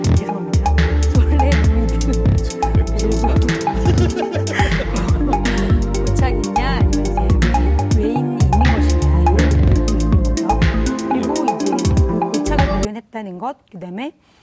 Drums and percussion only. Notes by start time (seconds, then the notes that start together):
0.04 kick, closed hi-hat
0.07 kick
0.09 kick
0.12 kick
0.14 kick, closed hi-hat
0.29 high woodblock
0.53 kick, closed hi-hat
0.66 closed hi-hat, high woodblock
0.78 snare
1.03 closed hi-hat
1.15 kick, closed hi-hat
1.40 closed hi-hat, high woodblock
1.52 snare, closed hi-hat
1.64 kick, closed hi-hat
1.89 closed hi-hat
2.01 closed hi-hat
2.13 closed hi-hat
2.26 kick
2.29 kick
2.32 kick
2.35 kick, closed hi-hat
2.50 closed hi-hat
2.62 closed hi-hat, high woodblock
2.75 kick
2.87 closed hi-hat
2.99 closed hi-hat
3.12 closed hi-hat
3.14 closed hi-hat
3.17 closed hi-hat
3.19 closed hi-hat
3.24 high woodblock
3.36 kick, closed hi-hat
3.42 closed hi-hat
3.49 snare, closed hi-hat
3.55 closed hi-hat
3.61 closed hi-hat
3.67 high woodblock
3.85 kick, closed hi-hat, high woodblock
3.90 kick
3.94 kick
3.98 kick, closed hi-hat
4.02 kick
4.06 kick
4.10 closed hi-hat
4.22 high woodblock
4.47 closed hi-hat
4.59 kick, closed hi-hat, high woodblock
4.71 snare
4.96 closed hi-hat
5.08 kick, closed hi-hat
5.33 closed hi-hat, high woodblock
5.45 snare, closed hi-hat
5.58 closed hi-hat
5.70 kick
5.82 closed hi-hat
5.94 closed hi-hat
6.07 closed hi-hat
6.19 kick
6.44 closed hi-hat
6.56 closed hi-hat, high woodblock
6.80 kick
6.93 closed hi-hat
7.05 closed hi-hat
7.17 high woodblock
7.30 kick, closed hi-hat
7.42 snare, closed hi-hat
7.54 closed hi-hat, high woodblock
7.79 closed hi-hat, high woodblock
7.91 kick, closed hi-hat
8.16 high woodblock
8.40 kick, closed hi-hat
8.53 closed hi-hat, high woodblock
8.61 high woodblock
8.65 snare
8.69 high woodblock
8.90 closed hi-hat
9.02 closed hi-hat
9.26 closed hi-hat, high woodblock
9.39 snare, closed hi-hat
9.51 kick, closed hi-hat
9.55 kick
9.59 kick
9.63 kick
9.67 kick
9.72 kick
9.76 closed hi-hat
9.88 closed hi-hat
10.00 closed hi-hat
10.13 kick
10.25 closed hi-hat
10.37 closed hi-hat
10.49 closed hi-hat, high woodblock
10.62 kick, snare
10.86 closed hi-hat
10.99 closed hi-hat
11.11 high woodblock
11.23 closed hi-hat
11.36 closed hi-hat
11.48 closed hi-hat, high woodblock
11.60 closed hi-hat
11.66 closed hi-hat
11.72 high woodblock
11.79 closed hi-hat
11.85 kick, closed hi-hat
11.91 kick
11.97 kick, closed hi-hat
12.22 high woodblock
12.34 closed hi-hat
12.46 closed hi-hat
12.58 kick, snare, high woodblock